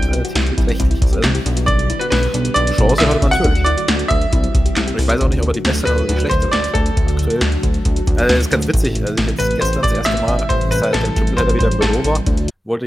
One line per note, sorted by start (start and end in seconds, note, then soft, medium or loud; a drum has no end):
0.00 0.22 C2 loud
0.00 1.44 E3 medium
0.00 3.41 G3 medium
0.00 1.44 C4 medium
0.00 1.44 G4 medium
0.00 closed hi-hat medium
0.13 0.22 E4 medium
0.13 closed hi-hat medium
0.24 0.33 F#4 medium
0.24 closed hi-hat soft
0.35 0.51 C2 loud
0.35 0.53 E4 medium
0.35 snare loud
0.35 closed hi-hat medium
0.46 closed hi-hat medium
0.58 0.73 C2 medium
0.58 0.75 E4 medium
0.58 kick loud
0.58 closed hi-hat medium
0.69 closed hi-hat soft
0.80 0.95 C2 loud
0.80 0.88 E4 medium
0.80 kick loud
0.80 closed hi-hat medium
0.91 1.08 E4 medium
0.91 closed hi-hat medium
1.02 1.17 C2 loud
1.02 kick loud
1.02 closed hi-hat medium
1.13 1.22 G4 medium
1.13 closed hi-hat medium
1.24 1.39 C2 loud
1.24 1.33 E4 medium
1.24 snare loud
1.24 clap medium
1.24 closed hi-hat medium
1.35 1.44 G4 medium
1.35 closed hi-hat medium
1.46 1.92 B1 loud
1.46 4.30 D3 medium
1.46 3.42 B3 medium
1.46 1.55 D4 medium
1.46 3.42 G4 medium
1.46 closed hi-hat medium
1.57 1.66 F#4 medium
1.57 closed hi-hat medium
1.66 1.86 D4 loud
1.66 2.01 D5 loud
1.66 kick loud
1.66 closed hi-hat medium
1.79 closed hi-hat medium
1.90 1.99 E4 medium
1.90 closed hi-hat medium
1.99 2.10 F#4 medium
1.99 2.04 B4 medium
1.99 closed hi-hat soft
2.10 2.27 B1 loud
2.10 2.30 D4 medium
2.10 2.57 B4 medium
2.10 snare loud
2.10 closed hi-hat medium
2.23 closed hi-hat medium
2.34 2.49 B1 loud
2.34 2.52 D4 medium
2.34 closed hi-hat medium
2.45 closed hi-hat soft
2.54 2.72 B1 loud
2.54 2.65 D4 medium
2.54 2.96 D5 loud
2.54 closed hi-hat medium
2.67 2.85 D4 medium
2.67 closed hi-hat medium
2.78 2.94 B1 loud
2.78 kick loud
2.78 closed hi-hat medium
2.89 2.98 F#4 medium
2.89 closed hi-hat medium
2.98 3.16 B1 loud
2.98 3.09 E4 medium
2.98 3.30 E5 loud
2.98 snare loud
2.98 clap medium
2.98 closed hi-hat medium
3.11 3.20 F#4 medium
3.11 closed hi-hat medium
3.22 3.37 C2 loud
3.22 3.31 D4 medium
3.22 kick medium
3.22 closed hi-hat medium
3.31 3.42 F#4 medium
3.31 3.66 F#5 loud
3.31 closed hi-hat medium
3.44 3.75 D2 loud
3.44 4.32 F#3 medium
3.44 4.32 A3 medium
3.44 3.62 D4 loud
3.44 4.32 F#4 medium
3.44 kick loud
3.44 closed hi-hat medium
3.55 closed hi-hat medium
3.64 3.75 E4 medium
3.64 4.06 D5 loud
3.64 closed hi-hat medium
3.77 3.86 F#4 medium
3.77 closed hi-hat soft
3.88 4.04 D2 loud
3.88 4.06 D4 medium
3.88 snare loud
3.88 closed hi-hat medium
3.99 closed hi-hat medium
4.08 4.26 D2 loud
4.08 4.28 D4 medium
4.08 4.94 E5 medium
4.08 kick loud
4.08 closed hi-hat medium
4.21 closed hi-hat soft
4.32 4.48 C2 loud
4.32 5.20 E3 medium
4.32 5.20 G3 medium
4.32 5.20 C4 medium
4.32 4.42 E4 medium
4.32 5.20 G4 medium
4.32 kick medium
4.32 closed hi-hat medium
4.44 4.61 E4 medium
4.44 closed hi-hat medium
4.55 4.70 C2 loud
4.55 kick loud
4.55 closed hi-hat medium
4.66 4.75 G4 medium
4.66 closed hi-hat medium
4.76 4.92 C2 medium
4.76 4.85 E4 medium
4.76 snare loud
4.76 clap medium
4.76 closed hi-hat medium
4.87 4.96 G4 medium
4.87 closed hi-hat medium
4.99 5.14 C2 loud
4.99 5.08 E4 medium
4.99 open hi-hat medium
5.10 5.19 G4 medium
5.10 closed hi-hat medium
5.21 5.52 D2 loud
5.21 8.70 D3 medium
5.21 8.70 F#3 medium
5.21 10.46 A3 medium
5.21 8.70 F#4 medium
5.21 kick loud
5.21 closed hi-hat medium
5.32 closed hi-hat medium
5.43 closed hi-hat medium
5.54 closed hi-hat soft
5.65 5.80 D2 loud
5.65 snare loud
5.65 closed hi-hat medium
5.76 closed hi-hat medium
5.85 6.02 D2 medium
5.85 6.32 B4 medium
5.85 closed hi-hat medium
5.98 closed hi-hat soft
6.09 6.24 D2 loud
6.09 closed hi-hat medium
6.20 closed hi-hat medium
6.30 6.46 D2 medium
6.30 6.53 C5 medium
6.30 kick medium
6.30 closed hi-hat medium
6.42 closed hi-hat medium
6.52 6.68 D2 medium
6.52 6.75 D5 loud
6.52 snare loud
6.52 closed hi-hat medium
6.64 closed hi-hat medium
6.74 6.90 D2 loud
6.74 8.47 A4 medium
6.74 kick medium
6.74 closed hi-hat medium
6.86 closed hi-hat medium
6.97 7.28 D2 loud
6.97 kick loud
6.97 closed hi-hat medium
7.08 closed hi-hat medium
7.19 closed hi-hat medium
7.30 closed hi-hat soft
7.41 7.57 D2 loud
7.41 snare loud
7.41 closed hi-hat medium
7.52 closed hi-hat soft
7.63 7.79 D2 medium
7.63 kick medium
7.63 closed hi-hat medium
7.74 closed hi-hat soft
7.85 8.01 D2 loud
7.85 kick medium
7.85 closed hi-hat medium
7.96 closed hi-hat medium
8.07 8.23 D2 loud
8.07 kick medium
8.07 closed hi-hat medium
8.18 closed hi-hat medium
8.29 8.45 D2 loud
8.29 snare loud
8.29 closed hi-hat medium
8.40 closed hi-hat medium
8.52 8.67 D2 loud
8.52 closed hi-hat medium
8.62 closed hi-hat medium
8.74 9.04 A1 loud
8.74 12.23 C3 medium
8.74 12.23 E3 medium
8.74 12.23 E4 medium
8.74 kick loud
8.74 closed hi-hat medium
8.85 closed hi-hat medium
8.95 closed hi-hat medium
9.07 closed hi-hat soft
9.17 9.33 A1 loud
9.17 snare loud
9.17 closed hi-hat medium
9.28 closed hi-hat soft
9.39 9.55 A1 loud
9.39 9.60 B4 medium
9.39 closed hi-hat medium
9.51 closed hi-hat soft
9.61 9.77 A1 loud
9.61 9.82 C5 medium
9.61 closed hi-hat medium
9.73 closed hi-hat medium
9.83 9.99 A1 medium
9.83 10.04 D5 medium
9.83 kick medium
9.83 closed hi-hat medium
9.95 closed hi-hat medium
10.05 10.22 A1 loud
10.05 10.51 E5 loud
10.05 snare loud
10.05 closed hi-hat medium
10.17 closed hi-hat medium
10.28 10.43 A1 loud
10.28 kick medium
10.28 closed hi-hat medium
10.39 closed hi-hat medium
10.49 10.81 A1 loud
10.49 12.25 G3 medium
10.49 10.72 C5 loud
10.49 kick loud
10.49 closed hi-hat medium
10.61 closed hi-hat medium
10.71 10.92 B4 medium
10.71 closed hi-hat medium
10.83 closed hi-hat soft
10.93 11.10 A1 loud
10.93 11.39 A4 medium
10.93 snare loud
10.93 closed hi-hat medium
11.05 closed hi-hat soft
11.16 11.32 A1 medium
11.16 kick medium
11.16 closed hi-hat medium
11.27 closed hi-hat soft
11.37 11.54 A1 loud
11.37 11.57 C5 medium
11.37 kick medium
11.37 closed hi-hat medium
11.49 closed hi-hat medium
11.59 11.76 A1 medium
11.59 11.82 C5 medium
11.59 kick medium
11.59 closed hi-hat medium
11.71 closed hi-hat medium
11.81 11.98 A1 loud
11.81 12.12 A4 medium
11.81 snare loud
11.81 closed hi-hat medium
11.93 closed hi-hat medium
12.04 12.20 A1 loud
12.04 closed hi-hat medium
12.15 closed hi-hat medium
12.26 12.51 D2 loud
12.26 12.51 D3 medium
12.26 12.51 F#3 medium
12.26 12.51 A3 medium
12.26 12.44 D4 medium
12.26 12.51 F#4 medium
12.26 kick loud
12.26 closed hi-hat medium
12.37 closed hi-hat medium